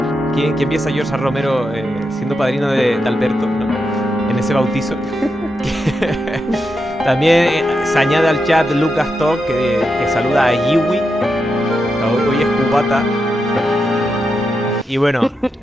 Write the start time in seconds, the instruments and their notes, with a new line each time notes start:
Already playing: grand piano D#3 A#3 C#4, clean electric guitar D#3
0.00 grand piano F4 G#4
0.44 clean electric guitar C#4
0.90 clean electric guitar G#3
1.38 clean electric guitar C#4
1.84 clean electric guitar G#3
2.31 clean electric guitar C#4
2.77 grand piano A2 A3 B3 C#4 G#4, clean electric guitar A3
3.25 clean electric guitar C#4
3.69 grand piano G#2 G#3 A#3, clean electric guitar G#3
3.74 grand piano C4 G4
4.19 clean electric guitar G4
4.66 clean electric guitar C4
5.13 clean electric guitar G4
5.60 clean electric guitar C4
6.07 clean electric guitar G4
6.54 clean electric guitar G#4, grand piano D#5
6.77 clean electric guitar A#4, grand piano F5
7.00 clean electric guitar C4, grand piano G5
7.46 grand piano F3 C4 D#4 G#4 G5, analog synth pad G#3 F5 D#6, alto saxophone G#4
9.30 alto saxophone B4
9.35 alto saxophone C5, analog synth pad D#5
9.81 grand piano F3 C4 D#4 G4 G#4, alto saxophone F5
10.30 alto saxophone D#5
11.21 grand piano A#2 F3 C4 D4 G#4 G5, analog synth pad A#3 G5 C6 D6, alto saxophone D5
11.71 alto saxophone A#4
12.18 alto saxophone G#4
13.10 alto saxophone G#4, analog synth pad A#5
13.55 grand piano A#2 F3 C4 D4 G#4 G5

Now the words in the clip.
¿Quién, quién piensa George A. Romero eh, siendo padrino de, de Alberto, ¿no? En ese bautizo. También eh, se añade al chat Lucas Talk que, que saluda a Yiwi. Que hoy, hoy es cubata. Y bueno,